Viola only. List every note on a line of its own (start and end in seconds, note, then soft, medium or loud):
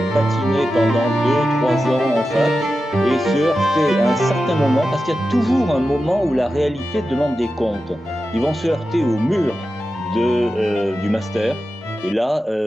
0.00 0.12 A#4 loud
0.10 0.43 A4 loud
0.42 0.60 G4 loud
0.58 0.72 F4 loud
0.73 0.91 E4 loud
0.90 1.06 C4 loud
1.04 1.67 D4 loud
1.67 1.74 E4 loud
1.85 1.91 D4 loud
1.99 2.05 G4 loud
2.16 2.22 A4 loud
2.30 2.63 A#4 loud
2.61 2.94 A4 loud
2.93 3.12 G4 loud
3.10 3.24 F4 loud
3.25 3.31 A#4 loud
3.42 3.56 D5 loud
3.57 3.87 C5 loud
3.88 3.94 B4 loud
4.05 4.19 A4 loud
4.20 4.26 G4 loud
4.36 4.52 F4 loud
4.51 4.84 A4 loud
4.83 5.33 C5 loud
5.32 5.47 G4 loud
5.48 6.12 F4 medium
7.42 8.01 C5 medium
8.05 9.28 A4 medium
9.31 10.59 C5 medium
10.57 11.20 A#4 medium
11.20 11.28 A4 medium
11.52 11.60 G4 medium
11.84 12.13 E4 medium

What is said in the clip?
patiner pendant deux, trois ans en fac et se heurter à un certain moment, parce qu'il y a toujours un moment où la réalité demande des comptes. Ils vont se heurter au mur du master, et là,